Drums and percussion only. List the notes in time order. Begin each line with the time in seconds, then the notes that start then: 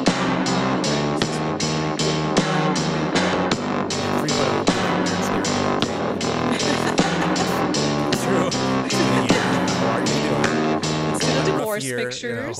0.06 snare, closed hi-hat
0.46 closed hi-hat
0.84 closed hi-hat
1.22 kick, closed hi-hat
1.60 closed hi-hat
1.99 closed hi-hat
2.37 snare, closed hi-hat
2.76 closed hi-hat
3.15 snare
3.33 floor tom
3.51 kick, closed hi-hat
3.90 closed hi-hat
4.28 closed hi-hat
4.67 snare, closed hi-hat
5.06 closed hi-hat
5.45 closed hi-hat
5.82 kick, closed hi-hat
6.21 closed hi-hat
6.59 closed hi-hat
6.98 snare, closed hi-hat
7.36 closed hi-hat
7.74 closed hi-hat
8.13 kick, closed hi-hat
8.51 closed hi-hat
8.90 closed hi-hat
9.29 snare, closed hi-hat
9.68 closed hi-hat
10.06 closed hi-hat
10.44 kick, closed hi-hat
10.83 closed hi-hat
11.21 closed hi-hat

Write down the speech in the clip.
uh, other NPCs are going to be like, we're going to come to your island and do another thing. yeah, 3.0 will be like marriage therapy update. You know, like you know, sitting on the couch and you know, goes through. It's been a year. How are you? How you doing? Let's We've do the had a rough divorce year, you know, pictures.